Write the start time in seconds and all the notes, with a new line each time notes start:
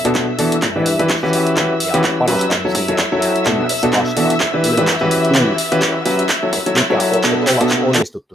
Already playing: E5 E6
0.05 B2 B3 D4 F#4 A4, closed hi-hat
0.15 kick, clap, closed hi-hat
0.39 E3 B3 D4 F#4 A4, open hi-hat
0.52 closed hi-hat
0.62 kick, clap, closed hi-hat
0.76 E3 D4 E4 G4 B4
0.86 open hi-hat
0.99 E3 D4 E4 G4 B4, closed hi-hat
1.10 kick, clap, closed hi-hat
1.23 E3 C#4 F#4 G4 B4
1.33 open hi-hat
1.47 closed hi-hat
1.57 E3 C#4 F#4 G4 B4, kick, clap, closed hi-hat
1.80 open hi-hat
1.94 E3 C#4 F#4 G4 B4, closed hi-hat
2.04 kick, clap, closed hi-hat
2.28 F#3 C#4 F#4 G4 B4, open hi-hat
2.41 closed hi-hat
2.51 kick, clap, closed hi-hat
2.65 F#3 E4 F#4 A4 C#5
2.75 kick, open hi-hat
2.88 F#3 E4 F#4 A4 C#5, closed hi-hat
2.98 kick, clap, closed hi-hat
3.12 F#3 E4 F#4 A4 C#5
3.22 open hi-hat
3.36 closed hi-hat
3.46 B2 B3 D4 F#4 A4, kick, clap, closed hi-hat
3.69 open hi-hat
3.83 B2 B3 D4 F#4 A4, closed hi-hat
3.93 kick, clap, closed hi-hat
4.17 E3 B3 D4 F#4 A4, open hi-hat
4.30 closed hi-hat
4.40 kick, clap, closed hi-hat
4.54 E3 D4 E4 G4 B4
4.64 open hi-hat
4.77 E3 D4 E4 G4 B4, closed hi-hat
4.87 kick, clap, closed hi-hat
5.01 E3 C#4 F#4 G4 B4
5.11 open hi-hat
5.25 closed hi-hat
5.35 E3 C#4 F#4 G4 B4, kick, clap, closed hi-hat
5.58 open hi-hat
5.72 E3 C#4 F#4 G4 B4, closed hi-hat
5.82 kick, clap, closed hi-hat
6.06 F#3 C#4 F#4 G4 B4, open hi-hat
6.19 closed hi-hat
6.29 kick, clap, closed hi-hat
6.43 F#3 E4 F#4 A4 C#5
6.53 kick, open hi-hat
6.66 F#3 E4 F#4 A4 C#5, closed hi-hat
6.76 kick, clap, closed hi-hat
6.90 F#3 E4 F#4 A4 C#5
7.00 open hi-hat
7.14 closed hi-hat
7.24 B2 B3 D4 F#4 A4, kick, clap, closed hi-hat
7.47 clap, open hi-hat
7.61 B2 B3 D4 F#4 A4, closed hi-hat
7.71 kick, clap, closed hi-hat
7.94 E3 B3 D4 F#4 A4, clap, open hi-hat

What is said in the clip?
niiden puheluissa, ja panostaisin siihen, että meidän ymmärrys kasvaa siitä, nimenomaan siitä tunnepuolesta, että, mikä, että ollaanko me onnistuttu